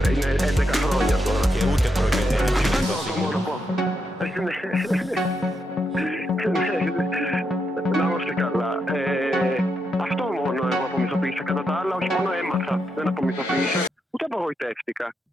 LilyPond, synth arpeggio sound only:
\new Staff \with { instrumentName = "Synth arpeggio sound" } { \clef bass \time 4/4 \key fis \minor \tempo 4 = 173 fis8 r8 fis8 fis8 r8 fis8 fis8 r8 | fis8 fis8 r8 fis8 fis8 r8 fis'8 fis8 | fis8 r8 fis8 fis8 r8 fis8 fis8 r8 | fis8 fis8 r8 fis8 fis8 r8 fis8 fis8 |
r8 fis8 fis8 r8 fis8 fis8 r8 fis8 | fis8 r8 fis8 fis8 r8 fis8 fis8 r8 | fis8 fis8 r8 fis8 fis8 r8 fis8 fis8 | r8 fis8 fis8 r8 fis8 fis8 r8 fis8 |
fis8 r8 fis8 fis8 r8 fis8 fis8 r8 | fis8 fis8 r8 fis8 fis8 r8 fis8 fis8 | }